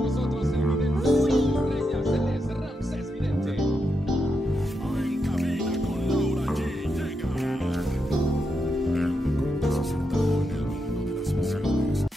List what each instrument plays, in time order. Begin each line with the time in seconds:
Already playing: fm electric piano A#3 D4 F4 A4
0.04 fretless electric bass C2
0.42 fretless electric bass D2
0.54 fretless electric bass D2
0.79 fretless electric bass D2
1.04 fretless electric bass F1, fm electric piano C4 D4 G4 A4
1.18 fretless electric bass C2
1.29 fretless electric bass A1, fm electric piano C4 D4 G4 A4
1.43 fretless electric bass G1
1.55 fretless electric bass F1, fm electric piano D5
1.68 fretless electric bass A1
1.81 fm electric piano A4 C5
1.93 fretless electric bass E1
2.05 fretless electric bass G1, fm electric piano A#3 D4 F4 A4
2.44 fretless electric bass A1
2.81 fretless electric bass A#1
3.20 fretless electric bass G1
3.32 fretless electric bass G2
3.57 fretless electric bass C2, fm electric piano A#3 D4 E4 G4
3.82 fretless electric bass G1
4.07 fretless electric bass F1, fm electric piano A3 C4 E4 G4
4.46 fretless electric bass G1
4.83 fretless electric bass A1
5.22 fretless electric bass F1
5.34 fretless electric bass F2
5.59 fm electric piano A3 C4 E4 G4
5.83 fretless electric bass A#1
6.09 fretless electric bass C2, fm electric piano A#3 D4 F4 G4
6.48 fretless electric bass D2
6.85 fretless electric bass E2
7.24 fretless electric bass C2
7.35 fretless electric bass C3
7.60 fretless electric bass F2, fm electric piano A4 C5
7.85 fretless electric bass C2, fm electric piano G4 A#4
8.10 fretless electric bass D2, fm electric piano C4 E4 F4 G4
8.49 fretless electric bass E2
8.86 fretless electric bass F2
9.25 fretless electric bass D2
9.37 fretless electric bass D3
9.62 fretless electric bass D2, fm electric piano C4 F4 F#4 A#4
9.87 fretless electric bass F1
10.13 fretless electric bass G1, fm electric piano A#3 D4 F4 A4
10.52 fretless electric bass A1
10.89 fretless electric bass A#1
11.26 fretless electric bass G1
11.38 fretless electric bass G2
11.63 fretless electric bass C2, fm electric piano A#3 D4 E4 G4
11.88 fretless electric bass G1